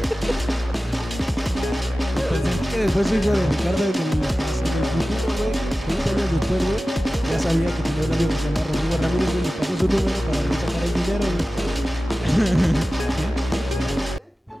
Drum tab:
HH |x-x-x---x-x-x-x-|x-x-x---x-x-x-x-|x-x-x---x-x-x-x-|x-x-x---x-x-x-x-|
SD |o-oo-o--o-o--o-o|-o-o--o-o--o-o--|o-o--o-oo-o-o--o|-o--o-o-oo-o--o-|
BD |o------------oo-|o---------------|o-------------o-|o---------------|

HH |x-x-x---x-x-x-x-|x-x-x---x-x-x-x-|x-x-x---x-x-x-x-|x-x-x---x-x-x-x-|
SD |o-oo-o--o-o--o-o|-o-o--o-o--o-o--|o-o--o-oo-o-o--o|-o--o-o-oo-o--o-|
BD |o-------------o-|o---------------|o-------------o-|o---------------|

HH |x-x-x---x-x-x-x-|x-x-x---x-x-x-x-|
SD |o-oo-o--o-o--o-o|-o-o--o-o--o-o--|
BD |o------------oo-|o---------------|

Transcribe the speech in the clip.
Entonces, Es que después su hijo de Ricardo en el pas en el futuro, güey, 20 años después, güey, ya sabía que tenía un amigo que se llamaba Rodrigo Ramírez, güey, y les pasó su número para de ahí sacar el dinero, güey. ¿eh? ¿Qué?